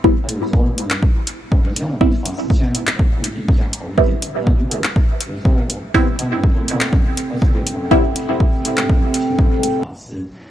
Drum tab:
HH |--x---x---x---x-|--x---x---x---x-|--x---x---x---x-|--x---x---x---x-|
CP |-------x--------|-------x--------|-------x--------|-------x--------|
BD |o---o---o---o---|o---o---o---o---|o---o---o---o---|o---o---o---o---|

HH |--x---x---x---x-|
CP |-------x--------|
BD |o---o---o---o---|